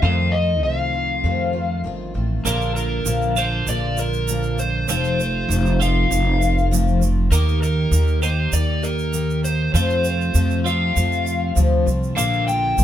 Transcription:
0.02 F2 C3 D#3 F3 A3 C4 D#4 F4 A4 F5
0.32 A3 C4 F4 D#5
0.37 D#3
0.63 C2 D#3 A3 C4 F4 F5
0.93 D#3 A3 C4 F4
1.24 F2 C3 D#3 A3 C4 F4
1.53 D#3 A3 C4 F4
1.84 G1 D#3 A3 C4 F4
2.14 A1 D#3 A3 C4 F4
2.45 A#1 A#2 D3 F3 A#3 D4 F4 A#4, shaker
2.61 shaker
2.75 A#3 D4 F4 A#4, shaker
3.05 A#1 A#2 F3 A#3 D4 F4, shaker
3.22 shaker
3.36 A#2 D3 A#3 D4 F4 C5, shaker
3.67 A#1 F3 A#3 D4 F4 D5, shaker
3.96 A#3 D4 F4 A#4, shaker
4.13 shaker
4.27 A#2 F3 A#3 D4 F4, shaker
4.43 shaker
4.58 A#3 D4 F4 C5, shaker
4.89 F1 F2 C3 F3 A3 C4 F4 C5, shaker
5.04 shaker
5.19 F3 A3 C4 F4, shaker
5.49 F1 F2 C3 F3 A3 C4 F4, shaker
5.66 shaker
5.79 F2 C3 F3 A3 C4 F4 F5, shaker
6.11 F1 F3 A3 C4 F4, shaker
6.40 F3 A3 C4 F4, shaker
6.58 shaker
6.71 F2 C3 F3 A3 C4 F4, shaker
6.88 shaker
6.99 F3 A3 C4 F4, shaker
7.31 D#2 D#3 A#3 D#4 G4 A#4, shaker
7.48 shaker
7.61 A#3 D#4 G4 A#4, shaker
7.91 D#2 D#3 A#3 D#4 G4, shaker
8.07 shaker
8.22 D#3 A#3 D#4 G4 C5, shaker
8.52 D#2 D#3 A#3 D#4 G4 D5, shaker
8.83 A#3 D#4 G4 A#4, shaker
8.99 shaker
9.13 D#3 A#3 D#4 G4, shaker
9.30 shaker
9.43 A#3 D#4 G4 C5, shaker
9.74 F2 C3 F3 A3 C4 F4 C5, shaker
9.90 shaker
10.04 F3 A3 C4 F4, shaker
10.21 shaker
10.34 F2 C3 F3 A3 C4 F4, shaker
10.50 shaker
10.63 F2 C3 F3 A3 C4 F4 F5, shaker
10.94 F2 F3 A3 C4 F4, shaker
11.12 shaker
11.25 F3 A3 C4 F4, shaker
11.55 D2 F2 C3 F3 A3 C4 F4, shaker
11.85 C2 F3 A3 C4 F4, shaker
12.03 shaker
12.16 A#1 A#2 D3 F3 A#3 D4 F4 F5, shaker
12.33 shaker
12.46 A#3 D4 F4 G5, shaker
12.77 A#1 A#2 F3 A#3 D4 F4, shaker

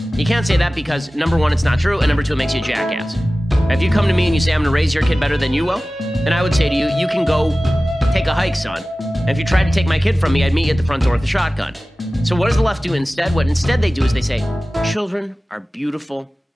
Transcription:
0.13 A1 B2, closed hi-hat
0.35 closed hi-hat
0.50 C#3, kick, cross-stick, closed hi-hat
0.73 closed hi-hat
0.88 C#3, open hi-hat
1.12 closed hi-hat
1.25 E1 E3, closed hi-hat
1.49 closed hi-hat
1.63 E1 C#3, closed hi-hat
2.00 G#1 B2, kick, cross-stick, closed hi-hat
2.25 closed hi-hat
2.37 G#2 B2 G#3 E4, closed hi-hat
2.62 cross-stick
2.75 C#3 A3 E4, closed hi-hat
2.99 A2, closed hi-hat
3.13 A1 B2, closed hi-hat
3.51 E2 C#3 A3 E4, kick, cross-stick, closed hi-hat
3.74 closed hi-hat
3.88 F#1 A2, open hi-hat
4.26 E1 E3, closed hi-hat
4.49 closed hi-hat
4.64 E1 C#3, closed hi-hat
4.88 closed hi-hat
5.01 G#1 B2 B4, kick, cross-stick, closed hi-hat
5.25 closed hi-hat
5.39 G#2, closed hi-hat
5.76 C#5, closed hi-hat
5.99 A2, closed hi-hat
6.14 A1 B2, closed hi-hat
6.37 closed hi-hat
6.51 C#3 E5, kick, cross-stick, closed hi-hat
6.74 closed hi-hat
6.88 C#3, closed hi-hat
7.26 E1 E3 E5, closed hi-hat
7.50 closed hi-hat
7.64 E1 C#3, cross-stick, closed hi-hat
7.87 closed hi-hat
8.01 G#1 B2, kick, cross-stick, closed hi-hat
8.25 closed hi-hat
8.39 G#2, closed hi-hat
8.76 closed hi-hat
8.99 A2, closed hi-hat
9.14 A1 B2, closed hi-hat
9.51 E2 C#3, kick, cross-stick, closed hi-hat
9.73 closed hi-hat
9.88 F#1 C#3, closed hi-hat
10.11 closed hi-hat
10.25 E1 E3, closed hi-hat
10.49 closed hi-hat
10.64 E1 C#3, closed hi-hat
10.87 closed hi-hat
11.01 G#1 B2, kick, cross-stick, closed hi-hat
11.24 closed hi-hat
11.38 G#2, closed hi-hat
11.61 closed hi-hat
11.75 closed hi-hat
11.99 A2, closed hi-hat
12.13 A1 B2, closed hi-hat
12.50 C#3, kick, cross-stick, closed hi-hat
12.73 closed hi-hat
12.88 C#3, closed hi-hat
13.25 E1 E3, closed hi-hat
13.49 closed hi-hat
13.63 E1 C#3, cross-stick, closed hi-hat
13.86 closed hi-hat
14.00 G#1 B2, kick, cross-stick, closed hi-hat
14.24 closed hi-hat
14.37 G#2 B2 G#3 E4, closed hi-hat
14.61 closed hi-hat
14.74 A1 C#3 A3 E4, closed hi-hat

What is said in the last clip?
You can't say that because number one, it's not true, and number two, it makes you a jackass. If you come to me and you say, I'm going to raise your kid better than you will, then I would say to you, you can go take a hike, son. And if you tried to take my kid from me, I'd meet you at the front door with a shotgun. So what does the left do instead? What instead they do is they say, children are beautiful,